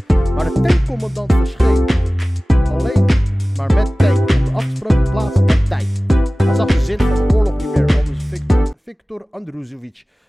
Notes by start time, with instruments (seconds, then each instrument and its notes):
0.10 analog synth bass F1, analog polysynth C4 F4 G4 A4, kick, shaker
0.26 closed hi-hat, shaker
0.40 open hi-hat, shaker
0.56 analog synth bass C2, closed hi-hat, shaker
0.70 kick, snare, clap, shaker
0.86 closed hi-hat, shaker
1.00 open hi-hat, shaker
1.15 closed hi-hat, shaker
1.30 analog polysynth C4 F4 G4 A4, kick, shaker
1.46 closed hi-hat, shaker
1.60 analog synth bass C2, analog polysynth C4 F4 G4 A4, open hi-hat, shaker
1.76 closed hi-hat, shaker
1.90 analog synth bass F2, kick, snare, clap, shaker
2.06 closed hi-hat, shaker
2.20 clap, open hi-hat, shaker
2.36 closed hi-hat, shaker
2.50 analog synth bass C2, analog polysynth C4 E4 G4 B4, kick, shaker
2.66 closed hi-hat, shaker
2.80 open hi-hat, shaker
2.96 analog synth bass G2, closed hi-hat, shaker
3.10 kick, snare, clap, shaker
3.26 closed hi-hat, shaker
3.40 open hi-hat, shaker
3.56 closed hi-hat, shaker
3.70 analog polysynth C4 E4 G4 A4, kick, shaker
3.86 closed hi-hat, shaker
4.00 analog synth bass G2, analog polysynth C4 E4 G4 B4, open hi-hat, shaker
4.16 closed hi-hat, shaker
4.30 analog synth bass C3, kick, snare, clap, shaker
4.46 closed hi-hat, shaker
4.60 clap, open hi-hat, shaker
4.76 closed hi-hat, shaker
4.90 analog synth bass C2, analog polysynth C4 E4 G4 B4, kick, shaker
5.06 closed hi-hat, shaker
5.20 open hi-hat, shaker
5.36 analog synth bass G2, closed hi-hat, shaker
5.50 kick, snare, clap, shaker
5.66 closed hi-hat, shaker
5.80 open hi-hat, shaker
5.96 closed hi-hat, shaker
6.10 analog polysynth C4 E4 G4 B4, kick, shaker
6.26 closed hi-hat, shaker
6.40 analog synth bass G2, analog polysynth C4 E4 G4 B4, open hi-hat, shaker
6.56 closed hi-hat, shaker
6.70 analog synth bass A1, kick, snare, clap, shaker
6.86 closed hi-hat, shaker
7.00 analog synth bass G1, analog polysynth B3 D4 G4 A4, clap, open hi-hat, shaker
7.16 closed hi-hat, shaker
7.30 kick, shaker
7.46 closed hi-hat, shaker
7.60 open hi-hat, shaker
7.76 analog synth bass D2, closed hi-hat, shaker
7.90 kick, snare, clap, shaker
8.06 closed hi-hat, shaker
8.20 open hi-hat, shaker
8.36 closed hi-hat, shaker
8.50 analog polysynth B3 D4 G4 A4, kick, shaker
8.66 closed hi-hat, shaker